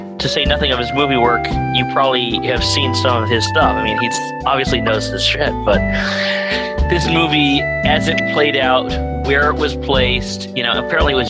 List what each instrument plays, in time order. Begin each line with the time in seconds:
Already playing: nylon-string guitar G3 B3 F4 A4
0.19 flute D5, kick, closed hi-hat
0.45 upright bass D2, nylon-string guitar D3 B3 F4 A4, kick, closed hi-hat
0.71 flute F5, cross-stick, closed hi-hat
0.98 closed hi-hat
1.24 nylon-string guitar B3 E4 G4, kick, closed hi-hat
1.51 upright bass C2, nylon-string guitar C3, flute G5, kick, cross-stick, closed hi-hat
1.77 closed hi-hat
2.03 closed hi-hat
2.30 nylon-string guitar B3 E4 G4, kick, closed hi-hat
2.56 nylon-string guitar G2, upright bass G2, flute B5, kick, cross-stick, closed hi-hat
2.82 nylon-string guitar B3 E4 G4, closed hi-hat
3.08 cross-stick, closed hi-hat
3.35 flute A5, kick, closed hi-hat
3.61 upright bass D2, nylon-string guitar D3 C4 F#4 B4, kick, closed hi-hat
3.87 nylon-string guitar C4 F#4 B4, closed hi-hat
4.13 cross-stick, closed hi-hat
4.40 flute F#5, kick, closed hi-hat
4.66 upright bass A1, nylon-string guitar A2 C4 F#4 B4, flute E5, kick, closed hi-hat
4.93 flute D5, cross-stick, closed hi-hat
5.19 closed hi-hat
5.46 nylon-string guitar B3 F#4 A4, kick, closed hi-hat
5.72 upright bass G1, nylon-string guitar G3, flute E5, kick, cross-stick, closed hi-hat
5.98 flute D5, closed hi-hat
6.25 closed hi-hat
6.51 nylon-string guitar B3 F#4 A4, kick, closed hi-hat
6.78 upright bass D2, nylon-string guitar D3, flute A5, kick, cross-stick, closed hi-hat
7.04 nylon-string guitar B3 F#4 A4, flute F#5, closed hi-hat
7.31 cross-stick, closed hi-hat
7.57 flute E5, kick, closed hi-hat
7.83 upright bass A1, nylon-string guitar A2 G3 C4 E4, kick, closed hi-hat
8.10 flute E5, closed hi-hat
8.36 cross-stick, closed hi-hat
8.62 nylon-string guitar C4 F#4 B4, flute F#5, kick, closed hi-hat
8.89 upright bass D2, nylon-string guitar D3, kick, snare
9.24 snare
9.41 nylon-string guitar C4 F#4 B4, snare
9.59 snare
9.94 upright bass G1, nylon-string guitar G3 B3 F#4 A4, kick, cross-stick, closed hi-hat
10.21 closed hi-hat
10.47 closed hi-hat
10.52 flute D5
10.73 nylon-string guitar B3 F#4 A4, kick, closed hi-hat
11.00 upright bass D2, nylon-string guitar D3, kick, cross-stick, closed hi-hat
11.04 flute F#5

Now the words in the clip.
to say nothing of his movie work, you probably have seen some of his stuff. I mean, he's obviously knows his shit, but this movie, as it played out, where it was placed, you know, apparently it was